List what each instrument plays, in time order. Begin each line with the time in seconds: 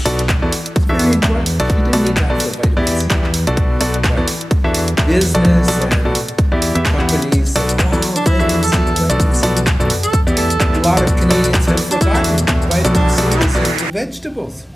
0.05 fingered electric bass B1, grand piano B2 B3 F#4 A4 D5, open hi-hat
0.19 closed hi-hat
0.29 kick, clap, closed hi-hat
0.42 fingered electric bass E2, grand piano E3 B3 F#4 A4 D5
0.52 open hi-hat
0.66 closed hi-hat
0.76 kick, closed hi-hat
0.89 fingered electric bass E2, grand piano E3 D4 F#4 A4 E5
0.99 open hi-hat
1.13 closed hi-hat
1.23 fingered electric bass E2, grand piano B2 D4 F#4 A4 E5, kick, clap, closed hi-hat
1.46 open hi-hat
1.60 fingered electric bass B1, grand piano B2 B3 F#4 A4 D5, closed hi-hat
1.70 kick, closed hi-hat
1.93 fingered electric bass B1, grand piano B2 B3 F#4 A4 D5, open hi-hat
2.07 closed hi-hat
2.16 kick, clap, closed hi-hat
2.30 fingered electric bass B1, grand piano B2 B3 F#4 A4 D5
2.40 open hi-hat
2.54 closed hi-hat
2.63 kick, closed hi-hat
2.77 fingered electric bass E2, grand piano E3 B3 E4 G4 D5
2.87 open hi-hat
3.00 closed hi-hat
3.10 fingered electric bass E2, grand piano E3 B3 E4 G4 D5, kick, clap, closed hi-hat
3.24 clap
3.34 open hi-hat
3.47 fingered electric bass B1, grand piano B2 B3 F#4 A4 D5, closed hi-hat
3.57 kick, closed hi-hat
3.81 fingered electric bass B1, grand piano B2 B3 F#4 A4 D5, open hi-hat
3.94 closed hi-hat
4.04 kick, clap, closed hi-hat
4.17 fingered electric bass E2, grand piano E3 B3 F#4 A4 D5
4.28 open hi-hat
4.41 closed hi-hat
4.51 kick, closed hi-hat
4.64 fingered electric bass E2, grand piano E3 D4 F#4 A4 E5
4.74 open hi-hat
4.88 closed hi-hat
4.98 fingered electric bass E2, grand piano B2 D4 F#4 A4 E5, kick, clap, closed hi-hat
5.21 open hi-hat
5.34 fingered electric bass B1, grand piano B2 B3 F#4 A4 D5, closed hi-hat
5.45 kick, closed hi-hat
5.68 fingered electric bass B1, grand piano B2 B3 F#4 A4 D5, open hi-hat
5.82 closed hi-hat
5.92 kick, clap, closed hi-hat
6.05 fingered electric bass B1, grand piano B2 B3 F#4 A4 D5
6.15 open hi-hat
6.28 closed hi-hat
6.38 kick, closed hi-hat
6.52 fingered electric bass E2, grand piano E3 B3 E4 G4 D5
6.62 open hi-hat
6.75 fingered electric bass E2, grand piano E3 B3 E4 G4 E5, closed hi-hat
6.85 kick, clap, closed hi-hat
6.99 fingered electric bass E2, grand piano E3 B3 E4 G4 F#5, clap
7.09 open hi-hat
7.22 closed hi-hat
7.32 kick, closed hi-hat, shaker
7.46 shaker
7.56 fingered electric bass B1, grand piano B2 B3 F#4 A4 D5, open hi-hat
7.69 closed hi-hat, shaker
7.79 kick, clap, closed hi-hat, shaker
7.92 fingered electric bass E2, grand piano E3 B3 F#4 A4 D5, shaker
8.02 open hi-hat
8.16 tenor saxophone D4, closed hi-hat, shaker
8.26 tenor saxophone E4, kick, closed hi-hat, shaker
8.39 fingered electric bass E2, grand piano E3 D4 F#4 A4 E5, shaker
8.49 open hi-hat
8.63 tenor saxophone A4, closed hi-hat, shaker
8.73 fingered electric bass E2, grand piano B2 D4 F#4 A4 E5, kick, clap, closed hi-hat, shaker
8.87 shaker
8.96 open hi-hat
9.10 fingered electric bass B1, grand piano B2 B3 F#4 A4 D5, closed hi-hat, shaker
9.20 kick, closed hi-hat, shaker
9.34 shaker
9.43 fingered electric bass B1, grand piano B2 B3 F#4 A4 D5, open hi-hat
9.57 closed hi-hat, shaker
9.66 kick, clap, closed hi-hat, shaker
9.80 fingered electric bass B1, grand piano B2 B3 F#4 A4 D5, shaker
9.90 open hi-hat
10.03 tenor saxophone A4, closed hi-hat, shaker
10.13 kick, closed hi-hat, shaker
10.27 fingered electric bass E2, grand piano E3 B3 E4 G4 D5, shaker
10.37 tenor saxophone A4, open hi-hat
10.50 closed hi-hat, shaker
10.60 fingered electric bass E2, grand piano E3 B3 E4 G4 D5, kick, clap, closed hi-hat, shaker
10.74 clap, shaker
10.84 open hi-hat
10.97 fingered electric bass B1, grand piano B2 B3 F#4 A4 D5, closed hi-hat, shaker
11.07 kick, closed hi-hat, riser, shaker
11.21 shaker
11.30 fingered electric bass B1, grand piano B2 B3 F#4 A4 D5, open hi-hat
11.44 closed hi-hat, shaker
11.54 kick, clap, closed hi-hat, shaker
11.67 fingered electric bass E2, grand piano E3 B3 F#4 A4 D5, shaker
11.77 open hi-hat
11.91 tenor saxophone D4, closed hi-hat, shaker
12.01 tenor saxophone E4, kick, closed hi-hat, shaker
12.14 fingered electric bass E2, grand piano E3 D4 F#4 A4 E5, shaker
12.24 open hi-hat
12.38 closed hi-hat, shaker
12.48 grand piano B2 D4 F#4 A4 E5, kick, clap, closed hi-hat, shaker
12.62 shaker
12.71 open hi-hat
12.85 fingered electric bass B1, grand piano B2 B3 F#4 A4 D5, closed hi-hat, shaker
12.95 tenor saxophone D4, kick, closed hi-hat, shaker
13.09 shaker
13.18 fingered electric bass B1, grand piano B2 B3 F#4 A4 D5, open hi-hat
13.31 tenor saxophone E4, closed hi-hat, shaker
13.42 kick, clap, closed hi-hat, shaker
13.55 fingered electric bass B1, grand piano B2 B3 F#4 A4 D5, shaker
13.65 open hi-hat
13.78 closed hi-hat, shaker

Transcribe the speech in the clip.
It was very enjoyable. She didn't need that for vitamin C. But business and companies said, oh, vitamin C, vitamin C. A lot of Canadians have forgotten vitamin C is in the vegetables.